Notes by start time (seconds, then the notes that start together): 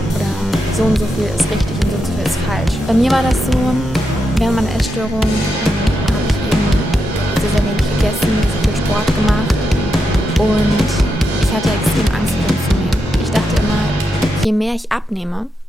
0.10 G1, open hi-hat
0.32 G2
0.53 G1, snare, open hi-hat
0.65 snare
0.74 G1
0.96 kick, open hi-hat
1.17 G1
1.39 G1, snare, open hi-hat
1.60 G1, kick
1.81 F1, kick, open hi-hat
2.03 F2
2.25 F1, snare, open hi-hat
2.46 F1
2.67 D2, kick, open hi-hat
2.87 F1
3.09 F1, snare, open hi-hat
3.31 F1, kick
3.52 C2, kick, open hi-hat
3.73 C3
3.94 C2, snare, open hi-hat
4.16 C2
4.37 A#1, kick, open hi-hat
4.57 F#1
4.80 kick, crash
5.22 G1, kick, crash
5.44 crash
5.65 G1, snare, crash
5.87 G1, kick, crash
6.08 G1, kick, crash
6.30 G1, kick, crash
6.51 G1, snare, crash
6.72 kick, crash
6.93 G1, kick, crash
7.14 G1, crash
7.35 G1, snare, crash
7.58 kick, crash
7.79 G1, kick, crash
8.01 kick, crash
8.22 G1, snare, crash
8.43 G1, kick, crash
8.64 G1, kick, crash
8.85 crash
8.97 snare
9.07 G1, snare, crash
9.28 G1, kick, crash
9.50 G1, kick, crash
9.72 G1, kick, crash
9.93 G1, snare, crash
10.14 kick, crash
10.27 snare
10.36 G1, kick, crash
10.57 G1, crash
10.70 snare
10.79 G1, snare, crash
10.99 kick, crash
11.21 G1, kick, crash
11.43 kick, crash
11.64 G1, snare
11.86 G1, snare
11.97 snare
12.07 F1, kick, ride
12.27 F1, ride
12.39 snare
12.49 F1, snare, ride
12.70 F1, kick, ride
12.93 F1, kick, ride
13.14 kick, ride
13.35 A1, snare, ride
13.56 G1, kick, crash
13.69 snare
13.79 G1
14.00 G1, ride
14.12 snare
14.21 G1, snare, ride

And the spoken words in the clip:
Oder so und so viel ist richtig und so und so viel ist falsch. Bei mir war das so, während meiner Essstörung ähm, habe ich eben sehr, sehr wenig gegessen, sehr, sehr viel Sport gemacht. Und ich hatte extrem Angst vor dem Zunehmen. Ich dachte immer, je mehr ich abnehme,